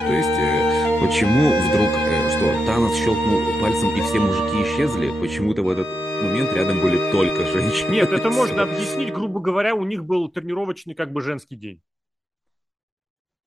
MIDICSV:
0, 0, Header, 1, 5, 480
1, 0, Start_track
1, 0, Key_signature, -3, "major"
1, 0, Tempo, 782269
1, 28, Time_signature, 12, 3, 24, 8
1, 509, Tempo, 839161
1, 989, Tempo, 882353
1, 1469, Tempo, 947867
1, 1949, Tempo, 1069519
1, 2429, Tempo, 1142857
1, 2909, Tempo, 1029160
1, 5766, End_track
2, 0, Start_track
2, 0, Title_t, "Violin"
2, 0, Program_c, 0, 40
2, 20, Note_on_c, 0, 79, 62
2, 517, Note_on_c, 0, 77, 51
2, 525, Note_off_c, 0, 79, 0
2, 744, Note_on_c, 0, 80, 58
2, 752, Note_off_c, 0, 77, 0
2, 1222, Note_off_c, 0, 80, 0
2, 1226, Note_on_c, 0, 80, 56
2, 1465, Note_on_c, 0, 82, 55
2, 1473, Note_off_c, 0, 80, 0
2, 2674, Note_off_c, 0, 82, 0
2, 2904, Note_on_c, 0, 87, 38
2, 4442, Note_off_c, 0, 87, 0
2, 5766, End_track
3, 0, Start_track
3, 0, Title_t, "Viola"
3, 0, Program_c, 1, 41
3, 33, Note_on_c, 1, 70, 46
3, 744, Note_off_c, 1, 70, 0
3, 748, Note_on_c, 1, 72, 46
3, 1476, Note_on_c, 1, 70, 40
3, 1483, Note_off_c, 1, 72, 0
3, 2183, Note_on_c, 1, 74, 38
3, 2190, Note_off_c, 1, 70, 0
3, 2552, Note_off_c, 1, 74, 0
3, 2910, Note_on_c, 1, 67, 30
3, 4448, Note_off_c, 1, 67, 0
3, 5766, End_track
4, 0, Start_track
4, 0, Title_t, "Violin"
4, 0, Program_c, 2, 40
4, 33, Note_on_c, 2, 70, 44
4, 747, Note_on_c, 2, 72, 38
4, 756, Note_off_c, 2, 70, 0
4, 1470, Note_off_c, 2, 72, 0
4, 1476, Note_on_c, 2, 70, 38
4, 2171, Note_off_c, 2, 70, 0
4, 2183, Note_on_c, 2, 70, 32
4, 2772, Note_off_c, 2, 70, 0
4, 2907, Note_on_c, 2, 75, 31
4, 4445, Note_off_c, 2, 75, 0
4, 5766, End_track
5, 0, Start_track
5, 0, Title_t, "Cello"
5, 0, Program_c, 3, 42
5, 29, Note_on_c, 3, 39, 49
5, 2766, Note_off_c, 3, 39, 0
5, 2905, Note_on_c, 3, 51, 35
5, 4443, Note_off_c, 3, 51, 0
5, 5766, End_track
0, 0, End_of_file